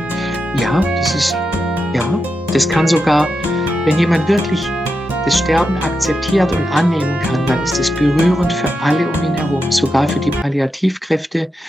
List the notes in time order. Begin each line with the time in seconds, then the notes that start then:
Already playing: A#1 E4 G#4
0.10 F3 G#3 C#4 F4, high bongo, high conga, maracas
0.34 G#3 C#4 F4 G#4, high conga, maracas
0.58 F3 G#3 C#4 F4 C5, high bongo, high conga, high timbale, claves, maracas
0.81 F2 G#3 C#4 F4 C#5, high conga, maracas
1.05 C#4 C5, muted nylon-string guitar stroke, high bongo, high conga, low conga, high timbale, claves, maracas
1.29 G#3 C#4 F4 A#4, high conga, maracas
1.53 F2 F3 G#3 C#4 F4, high bongo, low bongo, high conga, high timbale, low timbale, maracas
1.77 G#4, high conga, high timbale, maracas
2.00 C3 F3 G#3 C4 F4, high bongo, high conga, high timbale, claves, maracas
2.24 G#3 C4 F4 C5, high bongo, high conga, maracas
2.47 C3 F3 G#3 C4 F4, high bongo, high conga, high timbale, maracas
2.72 C2 G#3 C4 F4 G#4 C#5, high bongo, high conga, high timbale, claves, maracas
2.95 C5, muted nylon-string guitar stroke, high bongo, high conga, high timbale, maracas
3.18 G#3 C4 F4 C5 C#5, high conga, maracas
3.42 F2 C3 F3 G#3 C4 F4 A#4, high bongo, low bongo, high conga, high timbale, maracas
3.66 G#4 A4, high bongo, high conga, high timbale, claves, maracas
3.90 C3 F3 G#3 C4 F4 G#4, high bongo, high conga, maracas
4.14 G#3 C4 F4 G#4, high conga, maracas
4.38 C3 F3 G#3 C4 F4, high bongo, high conga, high timbale, claves, maracas
4.61 C2 G#3 C4 F4 G#4, high conga, maracas
4.86 C4 G4, muted nylon-string guitar stroke, high bongo, high conga, low conga, high timbale, claves, maracas
5.09 G#3 C4 F4 A#4, high conga, low conga, maracas
5.33 C2 C3 F3 G#3 C4 F4 C5, high bongo, low bongo, high conga, high timbale, low timbale, maracas
5.57 G4 A4, high conga, high timbale, maracas
5.81 C3 E3 A#3 C4 E4 A#4, high bongo, high conga, high timbale, claves, maracas
6.04 A#3 C4 E4 G#4 C5, high conga, maracas
6.28 C3 E3 A#3 C4 E4 G4, high bongo, high conga, high timbale, maracas
6.52 G2 A#3 C4 E4 F4 G4, high bongo, high conga, high timbale, claves, maracas
6.76 E4, muted nylon-string guitar stroke, high bongo, high conga, high timbale, maracas
7.00 A#3 C4 E4 F4 C5, high conga, maracas
7.23 A#1 C3 E3 A#3 C4 E4 G4, high bongo, low bongo, high conga, high timbale, maracas
7.47 G#4 A#4, high bongo, high conga, high timbale, claves, maracas
7.70 F3 G#3 C#4 F4 G#4, high bongo, high conga, maracas
7.95 G#3 C#4 F4 G#4, high conga, maracas
8.18 F3 G#3 C#4 E4 F4, high bongo, high conga, high timbale, claves, maracas
8.42 A#2 G#3 C#4 F4, high conga, maracas
8.66 C#4, muted nylon-string guitar stroke, high bongo, high conga, low conga, high timbale, claves, maracas
8.90 G#3 C#4 F4, high conga, maracas
9.14 F2 F3 G#3 C#4 F4, high bongo, low bongo, high conga, high timbale, low timbale, maracas
9.37 G#4, high conga, high timbale, maracas
9.61 C3 F3 G#3 C4 F4, high bongo, high conga, high timbale, claves, maracas
9.85 G#3 C4 F4 C5, high bongo, high conga, maracas
10.09 C3 F3 G#3 C4 F4, high bongo, high conga, high timbale, maracas
10.32 C2 G#3 C4 F4 G#4, high bongo, high conga, high timbale, claves, maracas